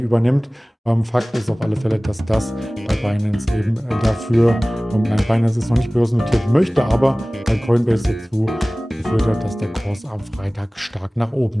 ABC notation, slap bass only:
X:1
M:4/4
L:1/16
Q:1/4=105
K:Cm
V:1 name="Slap bass" clef=bass
z16 | C,,3 G,, C,2 z C,, F,,2 z E,, F,, z E,, =B,,, | B,,,3 F,, B,,2 z B,,, G,,,2 z G,,, G,, z F,, _D,, | C,,3 G,, C,2 z C,, F,,2 z E,, F,, z E,, =B,,, |
B,,,3 F,, B,,2 z B,,, G,,,2 z G,,, G,, z F,, A,,, |]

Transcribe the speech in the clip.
übernimmt. Ähm, Fakt ist auf alle Fälle, dass das bei Binance eben äh, dafür, ähm, nein, Binance ist noch nicht börsennotiert, möchte aber bei Coinbase dazu geführt hat, dass der Kurs am Freitag stark nach oben